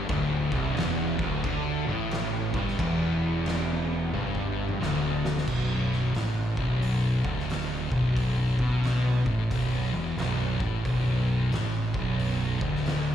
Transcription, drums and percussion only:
0.09 kick loud
0.09 crash medium
0.52 kick loud
0.77 snare loud
0.77 crash medium
1.19 kick loud
1.44 kick loud
1.44 crash medium
2.11 snare loud
2.11 crash medium
2.54 kick loud
2.68 snare soft
2.79 kick loud
2.79 crash medium
3.46 snare loud
3.46 crash medium
4.14 high tom medium
4.35 kick medium
4.69 mid tom medium
4.82 snare medium
5.25 snare loud
5.37 snare loud
5.48 kick loud
5.48 crash loud
5.92 snare soft
6.15 snare loud
6.15 open hi-hat soft
6.57 kick loud
6.82 open hi-hat medium
7.25 kick loud
7.39 snare soft
7.50 snare loud
7.50 open hi-hat medium
7.92 kick loud
8.17 kick loud
8.17 open hi-hat medium
8.59 kick medium
8.84 snare loud
8.84 open hi-hat medium
9.26 kick loud
9.51 kick loud
9.51 open hi-hat medium
10.18 snare loud
10.18 open hi-hat soft
10.60 kick loud
10.85 kick loud
10.85 open hi-hat medium
11.52 snare medium
11.52 open hi-hat soft
11.94 kick loud
12.19 open hi-hat soft
12.61 kick loud
12.76 snare soft
12.86 snare loud
12.86 open hi-hat soft

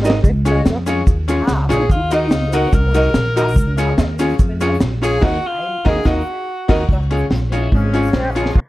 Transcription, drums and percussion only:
0.05 cabasa medium
0.10 snare loud
0.24 kick loud
0.24 cabasa soft
0.46 ride medium
0.46 cabasa medium
0.66 snare loud
0.66 cabasa medium
0.87 ride medium
0.87 cabasa medium
1.07 kick loud
1.07 cabasa medium
1.28 ride medium
1.28 cabasa medium
1.48 snare loud
1.48 cabasa medium
1.70 ride medium
1.70 cabasa medium
1.90 kick loud
1.90 cabasa soft
2.11 ride medium
2.11 cabasa medium
2.31 snare loud
2.31 cabasa medium
2.53 ride medium
2.53 cabasa medium
2.73 kick loud
2.73 cabasa medium
2.94 ride medium
2.94 cabasa medium
3.14 snare loud
3.14 cabasa medium
3.37 ride medium
3.37 cabasa medium
3.56 kick loud
3.56 cabasa soft
3.78 ride medium
3.78 cabasa medium
3.98 snare loud
3.98 cabasa medium
4.19 ride medium
4.19 cabasa medium
4.39 kick loud
4.39 cabasa medium
4.61 ride medium
4.61 cabasa medium
4.80 snare loud
4.80 cabasa medium
5.03 open hi-hat medium
5.03 ride medium
5.03 cabasa medium
5.22 kick loud
5.22 snare loud
5.22 crash medium
5.86 kick loud
5.86 snare loud
6.06 kick loud
6.06 snare loud
6.69 kick loud
6.69 snare loud
6.69 crash medium
6.89 kick loud
7.11 closed hi-hat medium
7.31 snare loud
7.52 closed hi-hat medium
7.72 kick loud
7.94 closed hi-hat medium
8.13 snare loud
8.36 closed hi-hat medium
8.46 snare medium
8.56 kick loud

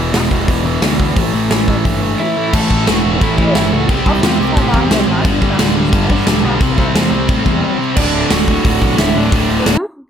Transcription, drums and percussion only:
0.14 snare loud
0.14 open hi-hat medium
0.31 kick medium
0.48 kick loud
0.48 open hi-hat medium
0.82 snare loud
0.82 open hi-hat medium
1.00 kick medium
1.16 kick loud
1.16 open hi-hat medium
1.51 snare loud
1.51 open hi-hat medium
1.68 kick medium
1.85 kick medium
1.85 open hi-hat medium
2.54 kick loud
2.54 crash loud
2.54 crash medium
2.71 kick medium
2.87 snare loud
2.87 crash medium
3.21 kick loud
3.21 crash medium
3.38 kick medium
3.55 snare loud
3.55 crash medium
3.89 kick loud
3.89 crash medium
4.06 kick medium
4.23 snare loud
4.23 crash medium
4.57 kick loud
4.57 crash medium
4.74 kick medium
4.91 snare loud
4.91 crash medium
5.25 kick loud
5.25 crash medium
5.42 kick medium
5.59 snare loud
5.59 crash medium
5.93 kick loud
5.93 crash medium
6.10 kick medium
6.27 snare loud
6.27 crash medium
6.61 kick loud
6.61 crash medium
6.78 kick medium
6.96 snare loud
6.96 crash medium
7.29 kick loud
7.29 crash medium
7.46 kick medium
7.96 kick loud
7.96 crash loud
8.31 snare loud
8.31 open hi-hat medium
8.48 kick medium
8.65 kick loud
8.65 open hi-hat medium
8.82 kick medium
8.98 snare loud
8.98 open hi-hat medium
9.32 kick loud
9.32 open hi-hat medium
9.66 snare loud
9.66 open hi-hat medium

